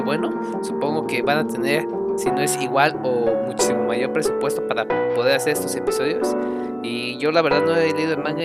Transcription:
Already playing: D#2 A3 A#4
0.00 A#3
0.18 F4
0.35 A#3
0.53 G3
0.70 A#3
0.88 A#2
1.05 A#3
1.23 A3
1.40 A#3
1.58 F4
1.75 A#3
1.93 G3
2.10 A#3
2.26 D2 F#4
2.94 A2
3.27 C#5
3.59 A3 D4 F#4 B4
4.25 A4
4.90 B1 B4
5.55 F#2
5.88 A4
6.21 B3 D4 F#4
7.51 G2 B4
8.17 D3

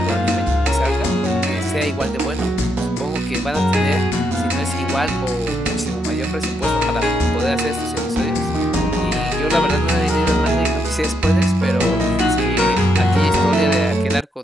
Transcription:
Already playing: F#2
0.08 G#2 A#3 F4 A#4, high bongo, high timbale, maracas
0.27 high bongo, high conga, high timbale, short guiro, maracas
0.46 C#2 F4 F5, high bongo, high conga, short guiro, maracas
0.66 C#3 C#4 A#4 C#5, high bongo, high conga, high timbale, long guiro, maracas
0.85 C#3 F4 G#4 F5, high conga, high timbale, maracas
1.04 F#2, high bongo, low bongo, high conga, low timbale, short guiro, maracas
1.23 A#2 C#4 F#4 C#5, high bongo, high conga, short guiro, maracas
1.43 G#2 E4, high bongo, high timbale, long guiro, maracas
1.62 F#4 F#5, high conga, maracas
1.80 C#4 C#5, high bongo, high conga, high timbale, short guiro, maracas
2.00 C#2 A#3 A#4, high bongo, high timbale, short guiro, maracas
2.20 high bongo, high conga, high timbale, long guiro, maracas
2.39 F#3 F#4, high bongo, low timbale, maracas
2.58 B1, high bongo, low bongo, high conga, short guiro, maracas
2.77 B3 B4, high bongo, high conga, low timbale, short guiro, maracas
2.96 F#3 F#4, high bongo, long guiro, maracas
3.15 B3 B4, high bongo, high conga, high timbale, maracas
3.34 high bongo, high conga, high timbale, short guiro, maracas
3.54 F#2 C#3 F#4 A#4 F#5, high bongo, high conga, short guiro, maracas
3.73 B2 D#4 G#4 D#5, high bongo, high timbale, long guiro, maracas
3.92 F#4 F#5, high timbale, maracas
4.11 F2 B2 F#4, high bongo, low bongo, high conga, short guiro, maracas
4.31 G#2 B3 F4 B4, high bongo, high conga, short guiro, maracas
4.50 F2 C#4, high bongo, high timbale, long guiro, maracas
4.69 F4 F5, high conga, maracas
4.88 B3 B4, high bongo, high conga, high timbale, short guiro, maracas
5.07 A#1 F#3 F#4, high bongo, high conga, high timbale, short guiro, maracas
5.27 high bongo, high conga, long guiro, maracas
5.47 D3 D4, high bongo, high conga, high timbale, maracas
5.65 D#2, high bongo, low bongo, high conga, high timbale, low timbale, short guiro, maracas
5.85 F#3 F#4, high bongo, high conga, short guiro, maracas
6.04 D#3 D#4, high bongo, high conga, long guiro, maracas
6.24 F#3 F#4, high bongo, high conga, high timbale, maracas
6.43 high bongo, high conga, high timbale, short guiro, maracas
6.62 A#1 C#3 D#4 A#4 D#5, high bongo, short guiro, maracas
6.81 A#3 A#4, high bongo, high timbale, long guiro, maracas
7.01 C#3 D#4 G#4 D#5, high conga, high timbale, maracas
7.20 D#2, high bongo, low bongo, high conga, short guiro, maracas
7.39 A#2 A#3 F#4 A#4, high bongo, high conga, short guiro, maracas
7.58 high bongo, high timbale, long guiro, maracas
7.77 D#4 D#5, high conga, maracas
7.97 A#3 A#4, high bongo, high conga, high timbale, short guiro, maracas
8.10 high conga
8.16 D#2 A#2 G3 G4, high bongo, high timbale, short guiro, maracas
8.23 high conga
8.35 high bongo, low conga, long guiro, maracas
8.48 low conga
8.54 D#3 D#4, high bongo, maracas
8.61 low conga
8.73 G#1 G2 D#4, high bongo, low bongo, low conga, low timbale, short guiro, maracas
8.87 low conga
8.92 F#3 F#4, high bongo, low timbale, short guiro, maracas
9.00 low conga
9.11 B2 D#3 D#4 F#4 D#5, high bongo, high conga, high timbale, long guiro, maracas
9.31 B2 G#4, high bongo, high conga, high timbale, maracas
9.49 D#3 F#3 F#4 G#4 A#4, high bongo, high conga, high timbale, low timbale, short guiro, maracas
9.69 D#2 B2 G#4, high conga, high timbale, short guiro, maracas
9.88 B2 F#3 F#4 G#4, high bongo, high conga, low conga, high timbale, long guiro, maracas
10.07 D#3 F#3 F#4 G#4 A#4, high bongo, maracas
10.27 C#2, high bongo, low bongo, high conga, high timbale, low timbale, short guiro, maracas
10.46 B2 E3 E4 G#4 E5, high bongo, high conga, high timbale, short guiro, maracas
10.65 high bongo, high timbale, long guiro, maracas
10.84 G#3 G#4 B4, high bongo, high conga, maracas
11.03 high bongo, high conga, high timbale, low timbale, short guiro, maracas
11.23 F#2 E3 E4 E5, high timbale, short guiro, maracas
11.42 high bongo, high conga, high timbale, long guiro, maracas
11.61 A#3 A#4 C#5, high bongo
11.80 B1 A#2 E4, high bongo, low bongo, high conga, high timbale, low timbale, short guiro, maracas
11.99 D#3 D#4 D#5, high bongo, high conga, short guiro, maracas
12.18 A#2 D#3 D#4 F#4 D#5, high bongo, high conga, high timbale, long guiro, maracas
12.38 B2 G#4, high bongo, high conga, high timbale
12.57 C#3 F#3 F#4 A#4, high bongo, high conga, high timbale, low timbale, short guiro, maracas
12.76 F#2 B2 G#4, high timbale, short guiro, maracas
12.96 A#2 F#3 F#4 A#4, high bongo, high conga, low conga, high timbale, long guiro, maracas
13.14 C#3 F#3 F#4 A#4, high bongo, high conga, low conga
13.33 F#2, high bongo, low bongo, high conga, high timbale, low timbale, short guiro, maracas
13.52 C#3 E3 E4 A4 E5, high bongo, high timbale, short guiro, maracas
13.72 high bongo, high timbale, long guiro, maracas
13.91 A3 A4 C#5, high bongo, high conga
14.10 high bongo, high conga, high timbale, low timbale, short guiro, maracas

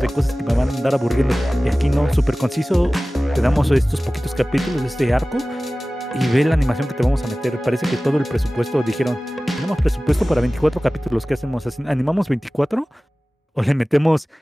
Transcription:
Already playing: C#4 G#4 F5
0.09 closed hi-hat, crash
0.19 kick
0.29 cross-stick, closed hi-hat
0.50 C#2, kick, closed hi-hat, crash
0.70 closed hi-hat
0.74 closed hi-hat
0.77 closed hi-hat
0.90 closed hi-hat, crash
1.11 B1, open hi-hat
1.31 snare, clap, closed hi-hat, crash
1.52 cross-stick, closed hi-hat
1.72 C#2, closed hi-hat, crash
1.93 C#2, closed hi-hat
2.13 kick, closed hi-hat, crash
2.33 closed hi-hat
2.37 closed hi-hat
2.40 closed hi-hat
2.54 closed hi-hat, crash
2.74 C#2, kick, open hi-hat
2.85 B1, cross-stick
2.95 snare, clap, closed hi-hat, crash
3.05 closed hi-hat
3.15 C#2, closed hi-hat
3.35 closed hi-hat, crash
3.46 kick, high tom
3.56 D#2, cross-stick, closed hi-hat, mid tom
3.66 mid tom
3.76 B3 G#4 F#5, kick, closed hi-hat, sub drop
3.97 closed hi-hat
4.00 closed hi-hat
4.03 closed hi-hat
4.17 closed hi-hat
4.37 C#5, closed hi-hat
4.58 snare, closed hi-hat
4.78 cross-stick, closed hi-hat
4.95 F#5, closed hi-hat
5.09 kick
5.19 closed hi-hat
5.39 closed hi-hat
5.60 closed hi-hat
5.63 closed hi-hat
5.67 closed hi-hat
5.80 closed hi-hat
6.01 closed hi-hat
6.11 cross-stick
6.21 snare, closed hi-hat
6.41 closed hi-hat
6.52 kick
6.62 closed hi-hat
6.82 cross-stick, closed hi-hat
7.03 G#5, kick, closed hi-hat
7.23 closed hi-hat
7.27 closed hi-hat
7.30 closed hi-hat
7.43 closed hi-hat
7.56 G#5
7.64 closed hi-hat
7.84 snare, closed hi-hat
8.05 cross-stick, closed hi-hat
8.25 closed hi-hat
8.36 kick
8.46 closed hi-hat
8.66 closed hi-hat
8.86 closed hi-hat
8.90 closed hi-hat
8.93 closed hi-hat
9.07 closed hi-hat
9.27 closed hi-hat
9.38 cross-stick
9.48 snare, closed hi-hat
9.58 cross-stick
9.68 closed hi-hat
9.79 kick
9.88 closed hi-hat
10.09 G#1 B3 G#4 F#5, kick, crash, impact
10.15 C#5
10.42 F#5

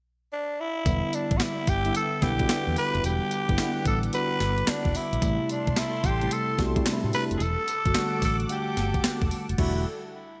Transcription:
0.33 D4
0.60 E4
0.86 E1 D3 G3 B3 E4 E5 D6, kick, closed hi-hat, tambourine
1.13 D4, closed hi-hat, tambourine
1.31 A1, kick, closed hi-hat
1.37 F#4, snare, clap, closed hi-hat, tambourine
1.42 E4
1.67 G1 G4, kick, closed hi-hat, tambourine
1.85 D3 G3 B3 E4, closed hi-hat
1.95 A4, closed hi-hat, tambourine
2.22 B1 D3 G3 B3 E4 G4, kick, snare, closed hi-hat
2.39 D3 G3 B3 F#4, kick, closed hi-hat
2.49 D3 G3 B3 E4, snare, clap, closed hi-hat, tambourine
2.67 E2
2.76 B4, open hi-hat, tambourine
2.95 F1, closed hi-hat
3.04 E1 G4 F#5, closed hi-hat, tambourine
3.31 closed hi-hat, tambourine
3.49 G1 D3 G3 B3 E4, kick, closed hi-hat
3.58 D3 G3 B3 E4, snare, clap, closed hi-hat, tambourine
3.85 A1 A4, kick, closed hi-hat, tambourine
4.03 closed hi-hat
4.13 D3 G3 B3 F#4 B4, closed hi-hat, tambourine
4.40 G1, snare, closed hi-hat
4.58 closed hi-hat
4.67 D4, snare, clap, closed hi-hat, tambourine
4.85 E1, kick
4.95 E4, open hi-hat, tambourine
5.13 A#1, closed hi-hat
5.22 A1 B2 G3 A3 E4 A4 A5 C6, kick, closed hi-hat, tambourine
5.29 C3
5.49 D4, closed hi-hat, tambourine
5.67 B1, kick, closed hi-hat
5.77 E4, snare, clap, closed hi-hat, tambourine
6.04 A1 G4, kick, closed hi-hat, tambourine
6.21 C3 G3 A3 E4, closed hi-hat
6.31 A4, closed hi-hat, tambourine
6.58 C2 C3 G3 A3 F#4, kick, snare, closed hi-hat
6.76 C3 G3 A3 E4, kick, closed hi-hat
6.85 C3 G3 A3 D4, snare, clap, closed hi-hat, tambourine
6.93 E4
7.04 A2
7.13 B4, open hi-hat, tambourine
7.31 F1, closed hi-hat
7.37 E1 G#4 F#5 D6, closed hi-hat, tambourine
7.42 A4
7.68 closed hi-hat, tambourine
7.85 G1 D3 G3 A3 F#4, kick, closed hi-hat
7.95 D3 G3 A3 F#4, snare, clap, closed hi-hat, tambourine
8.22 A1 A4, kick, open hi-hat, tambourine
8.40 closed hi-hat
8.49 D3 G3 A3 G4 F#5, closed hi-hat, tambourine
8.77 G1, snare, closed hi-hat
8.94 kick, closed hi-hat
9.04 muted fingered electric bass stroke, snare, clap, closed hi-hat, tambourine
9.22 E1, kick
9.31 open hi-hat, tambourine
9.49 F1, closed hi-hat
9.58 E1 D3 G3 A3 E4 F#4, kick, crash

